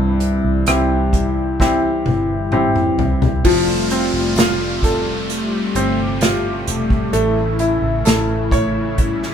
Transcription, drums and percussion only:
0.20 closed hi-hat
0.66 cross-stick, closed hi-hat
1.13 kick, closed hi-hat
1.60 kick, snare
2.06 high tom
2.52 mid tom
2.76 mid tom
2.99 floor tom
3.22 floor tom
3.45 kick, crash
3.90 closed hi-hat
4.36 snare, closed hi-hat, tambourine
4.83 kick, closed hi-hat
5.30 closed hi-hat
5.75 closed hi-hat
6.21 snare, closed hi-hat, tambourine
6.67 closed hi-hat
6.90 kick
7.13 closed hi-hat
7.59 closed hi-hat
8.05 snare, closed hi-hat, tambourine
8.51 kick, closed hi-hat
8.98 kick, closed hi-hat
9.23 snare

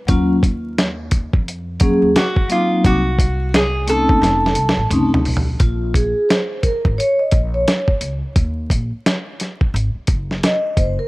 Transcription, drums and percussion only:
0.08 kick, closed hi-hat
0.43 kick, closed hi-hat
0.78 snare, closed hi-hat
1.11 kick, closed hi-hat
1.33 kick
1.48 closed hi-hat
1.80 kick, closed hi-hat
2.16 snare, closed hi-hat
2.36 kick
2.50 closed hi-hat
2.85 kick, closed hi-hat
3.19 kick, closed hi-hat
3.54 snare, closed hi-hat
3.88 closed hi-hat
4.09 kick
4.23 snare, closed hi-hat
4.46 snare
4.55 closed hi-hat
4.69 snare
4.91 closed hi-hat, mid tom
5.14 floor tom
5.25 open hi-hat
5.37 floor tom
5.60 kick, closed hi-hat
5.94 kick, closed hi-hat
6.30 snare, closed hi-hat
6.63 kick, closed hi-hat
6.85 kick
7.00 closed hi-hat
7.31 kick, closed hi-hat
7.68 snare, closed hi-hat
7.88 kick
8.01 closed hi-hat
8.36 kick, closed hi-hat
8.70 kick, closed hi-hat
9.06 snare, closed hi-hat
9.40 snare, closed hi-hat
9.61 kick
9.76 closed hi-hat
10.07 kick, closed hi-hat
10.31 snare
10.43 snare, closed hi-hat
10.77 kick, closed hi-hat

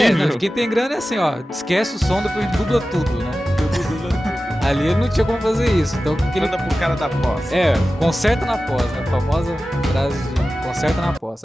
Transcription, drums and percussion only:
2.02 kick, crash, muted conga
2.16 closed hi-hat
2.28 closed hi-hat
2.42 closed hi-hat
2.52 kick, snare, clap, high conga
2.68 closed hi-hat
2.80 closed hi-hat
2.94 closed hi-hat
3.06 kick, closed hi-hat
3.20 closed hi-hat
3.33 closed hi-hat, muted conga
3.46 closed hi-hat
3.58 kick, snare, clap, high conga
3.72 closed hi-hat
3.84 closed hi-hat, high conga
3.98 closed hi-hat
4.11 kick, closed hi-hat, muted conga
4.24 closed hi-hat
4.37 closed hi-hat
4.51 closed hi-hat
4.61 kick, snare, clap, high conga
4.77 closed hi-hat
4.89 closed hi-hat
5.03 closed hi-hat
5.15 kick, closed hi-hat, muted conga, low conga
5.29 closed hi-hat
5.41 closed hi-hat, muted conga
5.55 closed hi-hat
5.67 kick, snare, clap, high conga
5.81 closed hi-hat
5.93 closed hi-hat, high conga
6.07 closed hi-hat
6.19 kick, closed hi-hat, muted conga
6.33 closed hi-hat
6.45 closed hi-hat
6.59 closed hi-hat
6.70 kick, snare, clap, high conga
6.85 closed hi-hat
6.97 closed hi-hat
7.11 closed hi-hat
7.23 kick, closed hi-hat, muted conga
7.37 closed hi-hat
7.49 closed hi-hat, muted conga
7.63 closed hi-hat
7.75 kick, snare, clap, high conga
7.89 closed hi-hat
8.01 closed hi-hat, high conga
8.15 closed hi-hat
8.27 kick, closed hi-hat, muted conga
8.41 closed hi-hat
8.53 closed hi-hat
8.67 closed hi-hat
8.78 kick, snare, clap, high conga
8.94 closed hi-hat
9.06 closed hi-hat
9.20 closed hi-hat
9.32 kick, closed hi-hat, muted conga, low conga
9.46 closed hi-hat
9.58 closed hi-hat, muted conga
9.72 closed hi-hat
9.84 kick, snare, clap, high conga
9.98 closed hi-hat
10.10 open hi-hat, high conga
10.24 closed hi-hat
10.36 kick, closed hi-hat, muted conga
10.50 closed hi-hat
10.62 closed hi-hat
10.76 closed hi-hat
10.87 kick, snare, clap, high conga
11.03 closed hi-hat

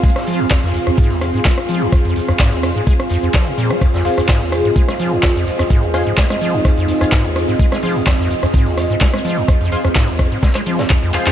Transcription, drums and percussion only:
0.03 kick, closed hi-hat, shaker
0.16 cross-stick, snare, closed hi-hat, shaker
0.27 open hi-hat, shaker
0.40 closed hi-hat, shaker
0.50 kick, cross-stick, snare, clap, closed hi-hat, shaker
0.63 snare, closed hi-hat, shaker
0.74 closed hi-hat, open hi-hat, shaker
0.87 cross-stick, shaker
0.97 kick, closed hi-hat, shaker
1.10 snare, closed hi-hat, shaker
1.21 cross-stick, closed hi-hat, open hi-hat, shaker
1.34 closed hi-hat, shaker
1.45 kick, snare, clap, closed hi-hat, shaker
1.58 cross-stick, closed hi-hat, shaker
1.69 closed hi-hat, open hi-hat, shaker
1.81 closed hi-hat, shaker
1.92 kick, cross-stick, closed hi-hat, shaker
2.05 closed hi-hat, shaker
2.16 closed hi-hat, open hi-hat, shaker
2.29 cross-stick, closed hi-hat, shaker
2.39 kick, snare, clap, closed hi-hat, shaker
2.52 snare, closed hi-hat, shaker
2.63 cross-stick, closed hi-hat, open hi-hat, shaker
2.76 closed hi-hat, shaker
2.87 kick, closed hi-hat, shaker
3.00 cross-stick, closed hi-hat, shaker
3.09 closed hi-hat, open hi-hat, shaker
3.24 shaker
3.33 kick, cross-stick, snare, clap, closed hi-hat, shaker
3.47 closed hi-hat, shaker
3.58 closed hi-hat, open hi-hat, shaker
3.71 cross-stick, closed hi-hat, shaker
3.81 kick, cross-stick, closed hi-hat, shaker
3.94 snare, closed hi-hat, shaker
4.05 open hi-hat, shaker
4.18 cross-stick, closed hi-hat, shaker
4.28 kick, snare, clap, closed hi-hat, shaker
4.41 snare, closed hi-hat, shaker
4.52 cross-stick, closed hi-hat, open hi-hat, shaker
4.66 shaker
4.75 kick, closed hi-hat, shaker
4.89 cross-stick, snare, closed hi-hat, shaker
4.99 closed hi-hat, open hi-hat, shaker
5.12 closed hi-hat, shaker
5.23 kick, cross-stick, snare, clap, closed hi-hat, shaker
5.36 closed hi-hat, shaker
5.47 closed hi-hat, open hi-hat, shaker
5.59 cross-stick, closed hi-hat, shaker
5.70 kick, closed hi-hat, shaker
5.83 closed hi-hat, shaker
5.94 cross-stick, closed hi-hat, open hi-hat, shaker
6.07 closed hi-hat, shaker
6.17 kick, snare, clap, closed hi-hat, shaker
6.30 cross-stick, snare, closed hi-hat, shaker
6.41 closed hi-hat, open hi-hat, shaker
6.55 shaker
6.65 kick, cross-stick, closed hi-hat, shaker
6.77 closed hi-hat, shaker
6.88 closed hi-hat, open hi-hat, shaker
7.01 cross-stick, closed hi-hat, shaker
7.12 kick, snare, clap, closed hi-hat, shaker
7.25 closed hi-hat, shaker
7.36 cross-stick, closed hi-hat, open hi-hat, shaker
7.48 closed hi-hat, shaker
7.59 kick, closed hi-hat, shaker
7.71 cross-stick, snare, closed hi-hat, shaker
7.82 open hi-hat, shaker
7.96 closed hi-hat, shaker
8.06 kick, cross-stick, snare, clap, closed hi-hat, shaker
8.19 snare, closed hi-hat, shaker
8.30 closed hi-hat, open hi-hat, shaker
8.43 cross-stick, shaker
8.53 kick, closed hi-hat, shaker
8.66 snare, closed hi-hat, shaker
8.78 cross-stick, closed hi-hat, open hi-hat, shaker
8.90 closed hi-hat, shaker
9.01 kick, snare, clap, closed hi-hat, shaker
9.14 cross-stick, closed hi-hat, shaker
9.25 closed hi-hat, open hi-hat, shaker
9.37 closed hi-hat, shaker
9.48 kick, cross-stick, closed hi-hat, shaker
9.61 closed hi-hat, shaker
9.72 closed hi-hat, open hi-hat, shaker
9.85 cross-stick, closed hi-hat, shaker
9.95 kick, snare, clap, closed hi-hat, shaker
10.08 snare, closed hi-hat, shaker
10.19 kick, cross-stick, open hi-hat, shaker
10.32 shaker
10.43 kick, snare, closed hi-hat, shaker
10.55 cross-stick, clap, closed hi-hat, shaker
10.66 closed hi-hat, open hi-hat, shaker
10.79 snare, closed hi-hat, shaker
10.90 kick, cross-stick, clap, closed hi-hat, shaker
11.02 closed hi-hat, shaker
11.14 clap, closed hi-hat, open hi-hat, shaker
11.26 clap, shaker

